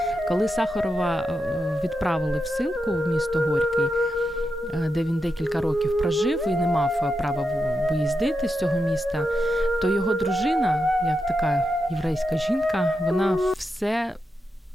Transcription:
Already playing: F5
0.19 D#5
1.04 C#5
1.88 C5
2.77 A#4
5.41 G#4
6.45 F5
7.36 D#5
8.26 C#5
9.16 A#4
10.28 F#5
11.23 F5
12.14 D#5
13.11 F#4

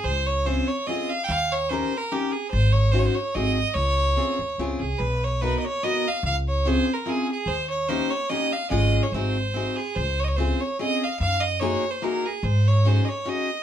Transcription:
0.04 C#2 C5
0.26 C#5
0.45 C4 C#4 F4 G#4 C5
0.68 C#5
0.87 C4 C#4 F4 G#4 D#5
1.09 F5
1.24 F5 G5
1.29 D#2
1.52 C#5
1.69 C#4 D#4 G4 A#4 C5
1.97 A#4
2.12 C#4 D#4 G4 A#4
2.32 G#4
2.51 G#1 C5
2.73 C#5
2.92 C#4 D#4 F#4 G#4 C5
2.99 C#5
3.05 C5
3.15 C#5
3.35 G#1 C4 D#4 F#4 G#4 D#5
3.74 C#2 C#5
4.17 C4 C#4 F4 G#4
4.39 D#2
4.58 C#2 C4 C#4 F4 G#4
4.79 C2 G#4
4.98 B1 B4
5.24 C#5
5.42 B3 D#4 F#4 A#4 B4
5.59 D#5
5.65 C#5
5.83 B3 D#4 F#4 A#4 D#5
6.08 F5
6.23 C#2 F5
6.48 C#5
6.65 C4 C#4 F4 G#4 C5
6.93 A#4
7.06 C4 C#4 F4 G#4
7.31 G#4
7.46 D#2 C5
7.70 C#5
7.89 A#3 C#4 D#4 G4 C5
8.11 C#5
8.30 A#3 C#4 D#4 G4 D#5
8.53 F5
8.70 G#1 G#3 C#4 F4 G#4 D#5
9.03 C#5
9.12 G#1 C4 D#4 F#4 C5
9.16 G#4
9.54 C4 D#4 F#4 G#4
9.76 G#4
9.96 C#2 C5
10.20 C#5
10.24 D#5
10.28 C#5
10.36 C4 C#4 F4 G#4 C5
10.61 C#5
10.79 C4 C#4 F4 G#4 D#5
11.04 F5
11.19 F#2 F5
11.40 D#5
11.60 A#3 D#4 F#4 G#4 C#5
11.90 C5
12.02 A#3 D#4 F#4 G#4 A#4
12.26 G#4
12.43 G#2 C5
12.68 C#5
12.85 C#4 D#4 F#4 G#4 C5
13.05 C#5 D#5
13.25 C#4 D#4 F#4 G#4 D#5

